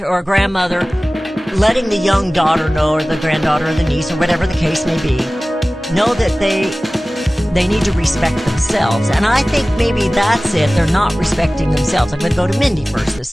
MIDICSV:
0, 0, Header, 1, 5, 480
1, 0, Start_track
1, 0, Tempo, 437956
1, 409, Time_signature, 4, 2, 24, 8
1, 14451, End_track
2, 0, Start_track
2, 0, Title_t, "Analog synth pad"
2, 0, Program_c, 0, 89
2, 411, Note_on_c, 0, 63, 88
2, 413, Note_on_c, 0, 59, 76
2, 413, Note_on_c, 0, 61, 73
2, 8047, Note_off_c, 0, 59, 0
2, 8047, Note_off_c, 0, 61, 0
2, 8093, Note_on_c, 0, 56, 80
2, 8093, Note_on_c, 0, 71, 91
2, 8094, Note_on_c, 0, 66, 73
2, 11893, Note_off_c, 0, 66, 0
2, 11926, Note_on_c, 0, 68, 74
2, 14451, Note_off_c, 0, 56, 0
2, 14451, Note_off_c, 0, 63, 0
2, 14451, Note_off_c, 0, 68, 0
2, 14451, Note_off_c, 0, 71, 0
2, 14451, End_track
3, 0, Start_track
3, 0, Title_t, "Tonewheel organ"
3, 0, Program_c, 1, 16
3, 410, Note_on_c, 1, 59, 71
3, 526, Note_off_c, 1, 59, 0
3, 887, Note_on_c, 1, 59, 72
3, 998, Note_off_c, 1, 59, 0
3, 1010, Note_on_c, 1, 66, 69
3, 1116, Note_off_c, 1, 66, 0
3, 1125, Note_on_c, 1, 63, 66
3, 1237, Note_off_c, 1, 63, 0
3, 1252, Note_on_c, 1, 63, 68
3, 1476, Note_off_c, 1, 63, 0
3, 1489, Note_on_c, 1, 63, 73
3, 1566, Note_off_c, 1, 63, 0
3, 1847, Note_on_c, 1, 59, 69
3, 2076, Note_off_c, 1, 59, 0
3, 2088, Note_on_c, 1, 63, 67
3, 2317, Note_off_c, 1, 63, 0
3, 2328, Note_on_c, 1, 59, 72
3, 2445, Note_off_c, 1, 59, 0
3, 2806, Note_on_c, 1, 59, 75
3, 2918, Note_off_c, 1, 59, 0
3, 2926, Note_on_c, 1, 66, 71
3, 3034, Note_off_c, 1, 66, 0
3, 3045, Note_on_c, 1, 63, 66
3, 3154, Note_off_c, 1, 63, 0
3, 3168, Note_on_c, 1, 63, 70
3, 3389, Note_off_c, 1, 63, 0
3, 3402, Note_on_c, 1, 63, 70
3, 3482, Note_off_c, 1, 63, 0
3, 3763, Note_on_c, 1, 59, 67
3, 3994, Note_off_c, 1, 59, 0
3, 4003, Note_on_c, 1, 63, 68
3, 4234, Note_off_c, 1, 63, 0
3, 4242, Note_on_c, 1, 59, 76
3, 4362, Note_off_c, 1, 59, 0
3, 4723, Note_on_c, 1, 59, 73
3, 4836, Note_off_c, 1, 59, 0
3, 4845, Note_on_c, 1, 66, 73
3, 4954, Note_off_c, 1, 66, 0
3, 4964, Note_on_c, 1, 63, 70
3, 5075, Note_off_c, 1, 63, 0
3, 5088, Note_on_c, 1, 63, 70
3, 5310, Note_off_c, 1, 63, 0
3, 5323, Note_on_c, 1, 63, 76
3, 5403, Note_off_c, 1, 63, 0
3, 5683, Note_on_c, 1, 59, 69
3, 5914, Note_off_c, 1, 59, 0
3, 5924, Note_on_c, 1, 63, 69
3, 6155, Note_off_c, 1, 63, 0
3, 6165, Note_on_c, 1, 59, 74
3, 6284, Note_off_c, 1, 59, 0
3, 6647, Note_on_c, 1, 59, 78
3, 6758, Note_off_c, 1, 59, 0
3, 6767, Note_on_c, 1, 66, 70
3, 6875, Note_off_c, 1, 66, 0
3, 6888, Note_on_c, 1, 63, 73
3, 6992, Note_off_c, 1, 63, 0
3, 7005, Note_on_c, 1, 63, 70
3, 7233, Note_off_c, 1, 63, 0
3, 7246, Note_on_c, 1, 63, 74
3, 7324, Note_off_c, 1, 63, 0
3, 7605, Note_on_c, 1, 63, 88
3, 7717, Note_off_c, 1, 63, 0
3, 7726, Note_on_c, 1, 59, 86
3, 7832, Note_off_c, 1, 59, 0
3, 7845, Note_on_c, 1, 59, 70
3, 7926, Note_off_c, 1, 59, 0
3, 8084, Note_on_c, 1, 56, 72
3, 8203, Note_off_c, 1, 56, 0
3, 8564, Note_on_c, 1, 56, 72
3, 8677, Note_off_c, 1, 56, 0
3, 8690, Note_on_c, 1, 63, 73
3, 8797, Note_off_c, 1, 63, 0
3, 8809, Note_on_c, 1, 61, 70
3, 8919, Note_off_c, 1, 61, 0
3, 8930, Note_on_c, 1, 59, 72
3, 9158, Note_off_c, 1, 59, 0
3, 9174, Note_on_c, 1, 59, 74
3, 9248, Note_off_c, 1, 59, 0
3, 9527, Note_on_c, 1, 56, 69
3, 9756, Note_off_c, 1, 56, 0
3, 9765, Note_on_c, 1, 61, 69
3, 9995, Note_off_c, 1, 61, 0
3, 10003, Note_on_c, 1, 56, 76
3, 10122, Note_off_c, 1, 56, 0
3, 10487, Note_on_c, 1, 56, 78
3, 10598, Note_off_c, 1, 56, 0
3, 10609, Note_on_c, 1, 63, 73
3, 10716, Note_off_c, 1, 63, 0
3, 10725, Note_on_c, 1, 61, 72
3, 10838, Note_off_c, 1, 61, 0
3, 10844, Note_on_c, 1, 59, 67
3, 11073, Note_off_c, 1, 59, 0
3, 11086, Note_on_c, 1, 59, 75
3, 11164, Note_off_c, 1, 59, 0
3, 11442, Note_on_c, 1, 56, 72
3, 11674, Note_off_c, 1, 56, 0
3, 11681, Note_on_c, 1, 61, 75
3, 11914, Note_off_c, 1, 61, 0
3, 11926, Note_on_c, 1, 56, 77
3, 12044, Note_off_c, 1, 56, 0
3, 12409, Note_on_c, 1, 56, 77
3, 12519, Note_off_c, 1, 56, 0
3, 12531, Note_on_c, 1, 63, 76
3, 12637, Note_off_c, 1, 63, 0
3, 12648, Note_on_c, 1, 61, 70
3, 12759, Note_off_c, 1, 61, 0
3, 12772, Note_on_c, 1, 59, 73
3, 13000, Note_off_c, 1, 59, 0
3, 13013, Note_on_c, 1, 59, 73
3, 13088, Note_off_c, 1, 59, 0
3, 13365, Note_on_c, 1, 56, 73
3, 13595, Note_off_c, 1, 56, 0
3, 13608, Note_on_c, 1, 61, 76
3, 13837, Note_off_c, 1, 61, 0
3, 13849, Note_on_c, 1, 56, 73
3, 13966, Note_off_c, 1, 56, 0
3, 14326, Note_on_c, 1, 56, 82
3, 14438, Note_off_c, 1, 56, 0
3, 14451, End_track
4, 0, Start_track
4, 0, Title_t, "Detuned saw bass"
4, 0, Program_c, 2, 39
4, 8086, Note_on_c, 2, 32, 91
4, 8397, Note_off_c, 2, 32, 0
4, 8450, Note_on_c, 2, 32, 76
4, 8757, Note_off_c, 2, 32, 0
4, 8812, Note_on_c, 2, 32, 94
4, 9120, Note_off_c, 2, 32, 0
4, 9289, Note_on_c, 2, 44, 89
4, 9379, Note_off_c, 2, 44, 0
4, 9650, Note_on_c, 2, 44, 94
4, 9957, Note_off_c, 2, 44, 0
4, 10012, Note_on_c, 2, 32, 95
4, 10320, Note_off_c, 2, 32, 0
4, 10364, Note_on_c, 2, 32, 78
4, 10674, Note_off_c, 2, 32, 0
4, 10729, Note_on_c, 2, 32, 95
4, 11038, Note_off_c, 2, 32, 0
4, 11207, Note_on_c, 2, 44, 92
4, 11297, Note_off_c, 2, 44, 0
4, 11569, Note_on_c, 2, 44, 91
4, 11877, Note_off_c, 2, 44, 0
4, 11924, Note_on_c, 2, 32, 93
4, 12236, Note_off_c, 2, 32, 0
4, 12293, Note_on_c, 2, 32, 79
4, 12599, Note_off_c, 2, 32, 0
4, 12653, Note_on_c, 2, 32, 96
4, 12960, Note_off_c, 2, 32, 0
4, 13139, Note_on_c, 2, 44, 91
4, 13223, Note_off_c, 2, 44, 0
4, 13492, Note_on_c, 2, 44, 94
4, 13798, Note_off_c, 2, 44, 0
4, 13844, Note_on_c, 2, 32, 91
4, 14156, Note_off_c, 2, 32, 0
4, 14215, Note_on_c, 2, 32, 78
4, 14451, Note_off_c, 2, 32, 0
4, 14451, End_track
5, 0, Start_track
5, 0, Title_t, "Drums"
5, 404, Note_on_c, 9, 42, 68
5, 412, Note_on_c, 9, 36, 102
5, 514, Note_off_c, 9, 42, 0
5, 522, Note_off_c, 9, 36, 0
5, 648, Note_on_c, 9, 42, 60
5, 758, Note_off_c, 9, 42, 0
5, 773, Note_on_c, 9, 38, 34
5, 883, Note_off_c, 9, 38, 0
5, 883, Note_on_c, 9, 42, 86
5, 897, Note_on_c, 9, 38, 104
5, 993, Note_off_c, 9, 42, 0
5, 1006, Note_off_c, 9, 38, 0
5, 1013, Note_on_c, 9, 36, 82
5, 1122, Note_off_c, 9, 36, 0
5, 1126, Note_on_c, 9, 42, 54
5, 1130, Note_on_c, 9, 36, 90
5, 1236, Note_off_c, 9, 42, 0
5, 1239, Note_off_c, 9, 36, 0
5, 1248, Note_on_c, 9, 38, 36
5, 1358, Note_off_c, 9, 38, 0
5, 1368, Note_on_c, 9, 42, 88
5, 1478, Note_off_c, 9, 42, 0
5, 1492, Note_on_c, 9, 38, 41
5, 1602, Note_off_c, 9, 38, 0
5, 1606, Note_on_c, 9, 38, 44
5, 1613, Note_on_c, 9, 42, 55
5, 1715, Note_off_c, 9, 38, 0
5, 1723, Note_off_c, 9, 42, 0
5, 1732, Note_on_c, 9, 36, 78
5, 1842, Note_off_c, 9, 36, 0
5, 1846, Note_on_c, 9, 38, 100
5, 1854, Note_on_c, 9, 42, 72
5, 1955, Note_off_c, 9, 38, 0
5, 1963, Note_off_c, 9, 42, 0
5, 2094, Note_on_c, 9, 42, 59
5, 2204, Note_off_c, 9, 42, 0
5, 2333, Note_on_c, 9, 36, 109
5, 2337, Note_on_c, 9, 42, 71
5, 2442, Note_off_c, 9, 36, 0
5, 2446, Note_off_c, 9, 42, 0
5, 2569, Note_on_c, 9, 42, 56
5, 2679, Note_off_c, 9, 42, 0
5, 2684, Note_on_c, 9, 38, 37
5, 2794, Note_off_c, 9, 38, 0
5, 2800, Note_on_c, 9, 38, 99
5, 2811, Note_on_c, 9, 42, 77
5, 2910, Note_off_c, 9, 38, 0
5, 2920, Note_off_c, 9, 42, 0
5, 2929, Note_on_c, 9, 36, 78
5, 3039, Note_off_c, 9, 36, 0
5, 3041, Note_on_c, 9, 42, 58
5, 3051, Note_on_c, 9, 36, 82
5, 3151, Note_off_c, 9, 42, 0
5, 3160, Note_off_c, 9, 36, 0
5, 3283, Note_on_c, 9, 42, 70
5, 3393, Note_off_c, 9, 42, 0
5, 3411, Note_on_c, 9, 38, 35
5, 3521, Note_off_c, 9, 38, 0
5, 3524, Note_on_c, 9, 42, 59
5, 3634, Note_off_c, 9, 42, 0
5, 3650, Note_on_c, 9, 38, 40
5, 3755, Note_on_c, 9, 42, 72
5, 3759, Note_off_c, 9, 38, 0
5, 3761, Note_on_c, 9, 38, 105
5, 3864, Note_off_c, 9, 42, 0
5, 3871, Note_off_c, 9, 38, 0
5, 3884, Note_on_c, 9, 38, 46
5, 3994, Note_off_c, 9, 38, 0
5, 4007, Note_on_c, 9, 46, 71
5, 4116, Note_off_c, 9, 46, 0
5, 4137, Note_on_c, 9, 36, 83
5, 4241, Note_on_c, 9, 42, 73
5, 4244, Note_off_c, 9, 36, 0
5, 4244, Note_on_c, 9, 36, 99
5, 4351, Note_off_c, 9, 42, 0
5, 4353, Note_off_c, 9, 36, 0
5, 4487, Note_on_c, 9, 42, 60
5, 4596, Note_off_c, 9, 42, 0
5, 4606, Note_on_c, 9, 38, 32
5, 4713, Note_on_c, 9, 42, 82
5, 4716, Note_off_c, 9, 38, 0
5, 4721, Note_on_c, 9, 38, 102
5, 4823, Note_off_c, 9, 42, 0
5, 4831, Note_off_c, 9, 38, 0
5, 4844, Note_on_c, 9, 36, 73
5, 4954, Note_off_c, 9, 36, 0
5, 4964, Note_on_c, 9, 42, 55
5, 4970, Note_on_c, 9, 36, 87
5, 5073, Note_off_c, 9, 42, 0
5, 5079, Note_off_c, 9, 36, 0
5, 5092, Note_on_c, 9, 38, 34
5, 5202, Note_off_c, 9, 38, 0
5, 5204, Note_on_c, 9, 42, 84
5, 5313, Note_off_c, 9, 42, 0
5, 5329, Note_on_c, 9, 38, 42
5, 5438, Note_off_c, 9, 38, 0
5, 5441, Note_on_c, 9, 38, 44
5, 5451, Note_on_c, 9, 42, 55
5, 5551, Note_off_c, 9, 38, 0
5, 5561, Note_off_c, 9, 42, 0
5, 5576, Note_on_c, 9, 36, 80
5, 5685, Note_off_c, 9, 36, 0
5, 5686, Note_on_c, 9, 42, 80
5, 5692, Note_on_c, 9, 38, 91
5, 5795, Note_off_c, 9, 42, 0
5, 5801, Note_off_c, 9, 38, 0
5, 5933, Note_on_c, 9, 42, 55
5, 6043, Note_off_c, 9, 42, 0
5, 6160, Note_on_c, 9, 42, 77
5, 6166, Note_on_c, 9, 36, 94
5, 6269, Note_off_c, 9, 42, 0
5, 6275, Note_off_c, 9, 36, 0
5, 6396, Note_on_c, 9, 42, 60
5, 6505, Note_off_c, 9, 42, 0
5, 6538, Note_on_c, 9, 38, 34
5, 6644, Note_on_c, 9, 42, 80
5, 6646, Note_off_c, 9, 38, 0
5, 6646, Note_on_c, 9, 38, 109
5, 6753, Note_off_c, 9, 42, 0
5, 6756, Note_off_c, 9, 38, 0
5, 6776, Note_on_c, 9, 36, 82
5, 6878, Note_off_c, 9, 36, 0
5, 6878, Note_on_c, 9, 36, 90
5, 6887, Note_on_c, 9, 42, 64
5, 6988, Note_off_c, 9, 36, 0
5, 6997, Note_off_c, 9, 42, 0
5, 7125, Note_on_c, 9, 42, 76
5, 7235, Note_off_c, 9, 42, 0
5, 7253, Note_on_c, 9, 38, 36
5, 7363, Note_off_c, 9, 38, 0
5, 7366, Note_on_c, 9, 42, 62
5, 7475, Note_off_c, 9, 42, 0
5, 7487, Note_on_c, 9, 38, 46
5, 7597, Note_off_c, 9, 38, 0
5, 7601, Note_on_c, 9, 42, 76
5, 7611, Note_on_c, 9, 38, 97
5, 7710, Note_off_c, 9, 42, 0
5, 7721, Note_off_c, 9, 38, 0
5, 7726, Note_on_c, 9, 38, 47
5, 7836, Note_off_c, 9, 38, 0
5, 7847, Note_on_c, 9, 46, 77
5, 7956, Note_off_c, 9, 46, 0
5, 7959, Note_on_c, 9, 36, 92
5, 8069, Note_off_c, 9, 36, 0
5, 8086, Note_on_c, 9, 36, 103
5, 8087, Note_on_c, 9, 42, 72
5, 8196, Note_off_c, 9, 36, 0
5, 8196, Note_off_c, 9, 42, 0
5, 8332, Note_on_c, 9, 42, 59
5, 8441, Note_off_c, 9, 42, 0
5, 8451, Note_on_c, 9, 38, 33
5, 8560, Note_on_c, 9, 42, 73
5, 8561, Note_off_c, 9, 38, 0
5, 8569, Note_on_c, 9, 38, 106
5, 8669, Note_off_c, 9, 42, 0
5, 8678, Note_off_c, 9, 38, 0
5, 8692, Note_on_c, 9, 36, 90
5, 8802, Note_off_c, 9, 36, 0
5, 8810, Note_on_c, 9, 42, 66
5, 8811, Note_on_c, 9, 36, 98
5, 8919, Note_off_c, 9, 42, 0
5, 8921, Note_off_c, 9, 36, 0
5, 8929, Note_on_c, 9, 38, 35
5, 9039, Note_off_c, 9, 38, 0
5, 9043, Note_on_c, 9, 42, 75
5, 9152, Note_off_c, 9, 42, 0
5, 9168, Note_on_c, 9, 38, 43
5, 9278, Note_off_c, 9, 38, 0
5, 9284, Note_on_c, 9, 38, 47
5, 9285, Note_on_c, 9, 42, 56
5, 9393, Note_off_c, 9, 38, 0
5, 9394, Note_off_c, 9, 42, 0
5, 9404, Note_on_c, 9, 36, 84
5, 9514, Note_off_c, 9, 36, 0
5, 9523, Note_on_c, 9, 42, 82
5, 9533, Note_on_c, 9, 38, 97
5, 9632, Note_off_c, 9, 42, 0
5, 9643, Note_off_c, 9, 38, 0
5, 9764, Note_on_c, 9, 42, 60
5, 9874, Note_off_c, 9, 42, 0
5, 10010, Note_on_c, 9, 42, 86
5, 10012, Note_on_c, 9, 36, 104
5, 10119, Note_off_c, 9, 42, 0
5, 10121, Note_off_c, 9, 36, 0
5, 10254, Note_on_c, 9, 42, 60
5, 10364, Note_off_c, 9, 42, 0
5, 10372, Note_on_c, 9, 38, 36
5, 10482, Note_off_c, 9, 38, 0
5, 10485, Note_on_c, 9, 42, 82
5, 10490, Note_on_c, 9, 38, 105
5, 10595, Note_off_c, 9, 42, 0
5, 10600, Note_off_c, 9, 38, 0
5, 10608, Note_on_c, 9, 36, 90
5, 10718, Note_off_c, 9, 36, 0
5, 10728, Note_on_c, 9, 42, 61
5, 10730, Note_on_c, 9, 36, 84
5, 10838, Note_off_c, 9, 42, 0
5, 10839, Note_off_c, 9, 36, 0
5, 10964, Note_on_c, 9, 42, 75
5, 11074, Note_off_c, 9, 42, 0
5, 11091, Note_on_c, 9, 38, 36
5, 11201, Note_off_c, 9, 38, 0
5, 11207, Note_on_c, 9, 42, 66
5, 11317, Note_off_c, 9, 42, 0
5, 11340, Note_on_c, 9, 38, 45
5, 11449, Note_off_c, 9, 38, 0
5, 11449, Note_on_c, 9, 38, 113
5, 11453, Note_on_c, 9, 42, 84
5, 11559, Note_off_c, 9, 38, 0
5, 11562, Note_off_c, 9, 42, 0
5, 11577, Note_on_c, 9, 38, 47
5, 11687, Note_off_c, 9, 38, 0
5, 11694, Note_on_c, 9, 46, 71
5, 11804, Note_off_c, 9, 46, 0
5, 11811, Note_on_c, 9, 36, 81
5, 11921, Note_off_c, 9, 36, 0
5, 11923, Note_on_c, 9, 42, 89
5, 11925, Note_on_c, 9, 36, 105
5, 12032, Note_off_c, 9, 42, 0
5, 12035, Note_off_c, 9, 36, 0
5, 12163, Note_on_c, 9, 42, 62
5, 12272, Note_off_c, 9, 42, 0
5, 12297, Note_on_c, 9, 38, 34
5, 12406, Note_off_c, 9, 38, 0
5, 12407, Note_on_c, 9, 38, 107
5, 12409, Note_on_c, 9, 42, 75
5, 12517, Note_off_c, 9, 38, 0
5, 12519, Note_off_c, 9, 42, 0
5, 12536, Note_on_c, 9, 36, 81
5, 12646, Note_off_c, 9, 36, 0
5, 12900, Note_on_c, 9, 42, 80
5, 13009, Note_off_c, 9, 42, 0
5, 13012, Note_on_c, 9, 38, 46
5, 13122, Note_off_c, 9, 38, 0
5, 13134, Note_on_c, 9, 42, 64
5, 13138, Note_on_c, 9, 36, 93
5, 13244, Note_off_c, 9, 42, 0
5, 13247, Note_off_c, 9, 36, 0
5, 13375, Note_on_c, 9, 42, 55
5, 13485, Note_off_c, 9, 42, 0
5, 13492, Note_on_c, 9, 42, 77
5, 13493, Note_on_c, 9, 36, 93
5, 13601, Note_off_c, 9, 42, 0
5, 13602, Note_off_c, 9, 36, 0
5, 13727, Note_on_c, 9, 42, 60
5, 13836, Note_off_c, 9, 42, 0
5, 13845, Note_on_c, 9, 36, 107
5, 13850, Note_on_c, 9, 42, 80
5, 13954, Note_off_c, 9, 36, 0
5, 13959, Note_off_c, 9, 42, 0
5, 14093, Note_on_c, 9, 42, 62
5, 14203, Note_off_c, 9, 42, 0
5, 14207, Note_on_c, 9, 38, 38
5, 14316, Note_off_c, 9, 38, 0
5, 14330, Note_on_c, 9, 38, 116
5, 14333, Note_on_c, 9, 42, 89
5, 14439, Note_off_c, 9, 38, 0
5, 14443, Note_off_c, 9, 42, 0
5, 14451, End_track
0, 0, End_of_file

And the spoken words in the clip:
or a grandmother, letting the young daughter know or the granddaughter or the niece or whatever the case may be, know that they they need to respect themselves. And I think maybe that's it. They're not respecting themselves. I'm going to go to Mindy first this